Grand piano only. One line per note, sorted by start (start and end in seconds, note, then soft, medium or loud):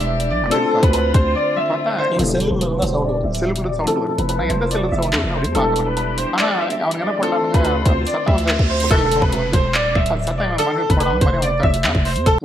0.00 0.28 E5 medium
0.30 0.50 D5 medium
0.51 0.81 A4 loud
0.83 0.92 B4 medium
0.93 1.13 B4 medium
1.14 1.34 C5 medium
1.35 1.55 D5 medium
1.56 1.96 E5 medium
1.98 2.17 C5 medium
2.19 2.49 A4 loud
2.51 2.60 B4 medium
2.61 2.80 B4 medium
2.82 3.01 C5 medium
3.03 3.22 D5 medium
3.24 3.64 E5 medium
3.66 3.85 D5 medium
3.87 4.17 A4 loud
4.18 4.27 B4 medium
4.29 4.48 B4 medium
4.50 4.69 C5 medium
4.71 4.90 D5 medium
4.92 5.31 E5 medium
5.34 5.53 C5 medium
5.55 5.84 A4 loud
5.86 5.95 B4 medium
5.97 6.16 B4 medium
6.18 6.37 C5 medium
6.39 6.58 D5 medium
6.60 6.99 E5 medium
7.02 7.21 D5 medium
7.23 7.52 A4 loud
7.54 7.63 B4 medium
7.65 7.84 B4 medium
7.86 8.05 C5 medium
8.07 8.26 D5 medium
8.28 8.67 E5 medium
8.70 8.89 C5 medium
8.91 9.20 A4 loud
9.22 9.31 B4 medium
9.33 9.52 B4 medium
9.54 9.73 C5 medium
9.75 9.94 D5 medium
9.96 10.35 E5 medium
10.37 10.57 D5 medium
10.58 10.88 A4 loud
10.90 10.99 B4 medium
11.00 11.20 B4 medium
11.21 11.41 C5 medium
11.42 11.62 D5 medium
11.63 12.03 E5 medium
12.05 12.24 C5 medium
12.26 12.38 A4 loud